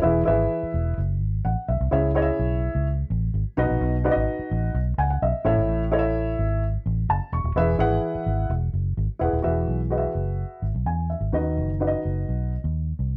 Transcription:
<<
  \new Staff \with { instrumentName = "Upright piano" } { \time 4/4 \key e \major \tempo 4 = 127 << { r2. fis''8 e''8~ | e''8 r2. r8 | r2 r8 <fis'' gis''>16 fis''16 <dis'' e''>4 | r2. a''8 cis'''8~ |
cis'''8 r2. r8 | r2. gis''8 e''8~ | e''8 r2. r8 | } \\ { <e' gis' b' e''>8 <e' gis' b' e''>4. r2 | <e' gis' cis'' e''>8 <e' gis' cis'' dis'' e''>4. r4. <dis' fis' b' dis''>8~ | <dis' fis' b' dis''>8 <dis' fis' b' d'' dis''>4. r4. <e' a' cis'' e''>8~ | <e' a' cis'' e''>8 <e' a' cis'' dis'' e''>4. r2 |
<e' gis' b' e''>8 <e' gis' b' fis''>4. r4. <e' gis' b' fis''>8 | <fis' gis' b' e''>8. r16 <fis' gis' b' dis'' e''>4. r4. | <dis' fis' b' dis''>8. r16 <dis' fis' b' d'' dis''>4. r4. | } >> }
  \new Staff \with { instrumentName = "Upright piano" } { \clef bass \time 4/4 \key e \major e4. r2 r8 | cis4. r2 b,8~ | b,4 r2 r8 a,8~ | a,4 r2. |
e4. r2 r8 | e4. r2 r8 | dis4. r2 r8 | }
  \new Staff \with { instrumentName = "Fingered electric bass" } { \clef bass \time 4/4 \key e \major e,,8 gis,,8 r8 e,,8 fis,,8 gis,,8 a,,16 r16 b,,16 c,16 | cis,4 b,,8. cis,8. a,,8 gis,,16 r16 b,,16 ais,,16 | b,,8. gis,,16 r8 a,,8 b,,8 cis,8 b,,16 r16 a,,16 gis,,16 | a,,4. gis,,4 a,,8 fis,,16 r16 e,,16 dis,,16 |
e,,8 gis,,8 r8 gis,,8 e,,8 fis,,8 gis,,16 r16 e,,16 dis,,16 | e,,8 b,,4 fis,,8. r16 gis,,16 b,,16 e,8. gis,,16 | dis,8 fis,,4 fis,,8 b,,8. dis,8. c,8 | }
>>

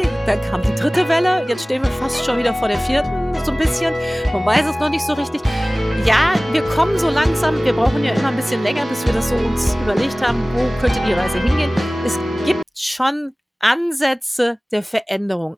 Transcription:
<<
  \new Staff \with { instrumentName = "Lead electric guitar" } { \time 6/8 \key a \major \tempo 4. = 66 cis''4 cis''8 b'4 r8 | r8 e''8 fis''4. e''8 | e''4 fis''8 gis''4 r8 | g''16 c''16 a'16 c''16 g'8 a'4.~ |
a'4. r4. | r2. | g''16 c''16 g'16 c''16 g'8 e'4. | }
  \new Staff \with { instrumentName = "Electric slide guitar" } { \time 6/8 \key a \major r2. | r2. | r2. | r2. |
fis'4 a'4 fis'8 a'8 | cis''8 gis'8 r2 | r2. | }
  \new Staff \with { instrumentName = "Steel-string acoustic guitar" } { \time 6/8 \key a \major <a, a b cis' e'>4 <a b cis' e'>8 <a, a b cis' e'>4 <b cis' e'>8 | <e, e gis b e' fis'>4 <gis b e' fis'>8 <e, e gis b e' fis'>4 <gis b e' fis'>8 | <e, e gis b e' fis'>4 <gis b e' fis'>8 <e, e gis b e' fis'>4 <gis b e' fis'>8 | <a, a b cis' e'>4 <a b cis' e'>8 <a, a b cis' e'>4 <b cis' e'>8 |
<a, a b cis' e'>4 <a b cis' e'>8 <a, a b cis' e'>4 <b cis' e'>8 | <e, e gis b e' fis'>4 <gis b e' fis'>8 <e, e gis b e' fis'>4 <gis b e' fis'>8 | <e, e gis b e' fis'>4 <gis b e' fis'>8 <e, e gis b e' fis'>4 <gis b e' fis'>8 | }
  \new Staff \with { instrumentName = "Overdriven electric guitar" } { \clef bass \time 6/8 \key a \major r2. | r2. | r2. | a,8 e8 e8 b8 e8 b8 |
a,8 e8 e8 b8 e8 b8 | e,8 b,8 fis8 gis8 fis8 gis8 | e,8 b,8 fis8 gis8 fis8 gis8 | }
  \new Staff \with { instrumentName = "Upright bass" } { \clef bass \time 6/8 \key a \major a,,4 a,2 | e,,4. e,,8 e,,4 | e,,4 e,2 | a,,4. a,,8 a,,4 |
a,,4 a,2 | e,,4. e,,8 e,,4 | e,,4 e,2 | }
  \new DrumStaff \with { instrumentName = "Drums" } \drummode { \time 6/8 <hh bd>8 hh8 <hh bd>8 <hh ss>8 hh8 hh8 | <hh bd>8 hh8 hh8 <hh ss>8 hh8 hh8 | <hh bd>8 hh8 <hh bd>8 <hh sn>8 hh8 hh8 | <cymc bd>8 hh8 <hh bd>8 <hh sn>8 hh8 hh8 |
<hh bd>8 hh8 <hh bd>8 <hh sn>8 hh8 hh8 | <hh bd>8 hh8 <hh bd>8 <hh sn>8 hh8 hh8 | <hh bd>8 hh8 <hh bd>8 <hh sn>8 hh8 hh8 | }
>>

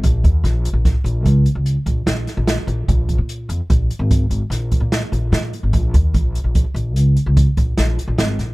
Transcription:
<<
  \new Staff \with { instrumentName = "Upright bass" } { \clef bass \time 7/4 \key bes \minor \tempo 4 = 147 bes,,8 ees,8 bes,,8. bes,,8 r16 bes,,8 des,8 r16 des,8 r16 bes,,8 bes,,8 r16 bes,,8 r16 bes,,8 | bes,,8. bes,8. f,16 r16 bes,,8 r16 aes,,8. aes,,16 r16 bes,,8. bes,8 r16 bes,,8 bes,8 r16 aes,,16 | bes,,8 ees,8 bes,,8. bes,,8 r16 bes,,8 des,8 r16 des,8 r16 bes,,8 bes,,8 r16 bes,,16 aes,,8 bes,,8 | }
  \new DrumStaff \with { instrumentName = "Drums" } \drummode { \time 7/4 <hh bd>8 <hh bd>8 <hh sn>8 hh8 <hh bd sn>8 hh8 <hh bd>8 hh8 hh8 <hh bd>8 <hh sn>8 <hh sn>8 <hh sn>8 hh8 | <hh bd>8 <hh bd>8 hh8 hh8 <hh bd>8 hh8 <hh bd>8 hh8 <hh sn>8 <hh bd>8 <hh sn>8 hh8 <hh sn>8 hh8 | <hh bd>8 <hh bd>8 <hh bd>8 hh8 <hh bd>8 hh8 hh8 hh8 <hh bd>8 <hh bd>8 <hh sn>8 hh8 <hh sn>8 <hh sn>8 | }
>>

